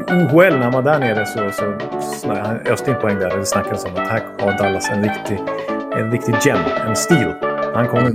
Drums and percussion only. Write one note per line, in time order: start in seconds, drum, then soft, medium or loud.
0.08 cross-stick medium
0.08 closed hi-hat medium
0.08 cowbell medium
0.19 closed hi-hat medium
0.29 kick medium
0.29 closed hi-hat medium
0.29 cowbell medium
0.41 cross-stick medium
0.51 closed hi-hat medium
0.62 closed hi-hat medium
0.72 kick loud
0.72 closed hi-hat medium
0.72 cowbell medium
0.93 cross-stick medium
0.93 closed hi-hat medium
0.93 cowbell medium
1.05 closed hi-hat medium
1.15 kick medium
1.15 closed hi-hat medium
1.15 cowbell medium
1.37 closed hi-hat medium
1.48 closed hi-hat medium
1.58 kick loud
1.58 closed hi-hat medium
1.58 cowbell medium
1.80 cross-stick medium
1.80 closed hi-hat medium
1.80 cowbell medium
1.92 closed hi-hat medium
2.01 kick medium
2.01 closed hi-hat medium
2.01 cowbell medium
2.13 cross-stick medium
2.23 closed hi-hat medium
2.35 closed hi-hat medium
2.45 kick loud
2.45 closed hi-hat medium
2.45 cowbell medium
2.66 cross-stick medium
2.66 closed hi-hat medium
2.66 cowbell medium
2.78 closed hi-hat medium
2.88 kick medium
2.88 closed hi-hat medium
2.88 cowbell medium
3.09 closed hi-hat medium
3.21 closed hi-hat medium
3.30 kick loud
3.30 closed hi-hat medium
3.30 cowbell medium
3.52 cross-stick medium
3.52 closed hi-hat medium
3.52 cowbell medium
3.64 closed hi-hat medium
3.74 kick medium
3.74 closed hi-hat medium
3.74 cowbell medium
3.86 cross-stick medium
3.96 closed hi-hat medium
4.07 closed hi-hat medium
4.17 kick loud
4.17 closed hi-hat medium
4.17 cowbell medium
4.39 cross-stick medium
4.39 closed hi-hat medium
4.39 cowbell medium
4.50 closed hi-hat medium
4.61 kick medium
4.61 closed hi-hat medium
4.61 cowbell medium
4.82 closed hi-hat medium
4.94 closed hi-hat medium
5.03 kick loud
5.03 closed hi-hat medium
5.03 cowbell medium
5.16 cross-stick medium
5.25 cross-stick medium
5.25 closed hi-hat medium
5.25 cowbell medium
5.37 closed hi-hat medium
5.47 kick medium
5.47 closed hi-hat medium
5.47 cowbell medium
5.59 cross-stick medium
5.69 closed hi-hat medium
5.80 closed hi-hat medium
6.33 snare medium
6.55 snare medium
6.66 snare medium
6.76 cowbell loud
6.97 cowbell medium
7.19 cowbell medium
7.62 cowbell medium
7.84 cowbell medium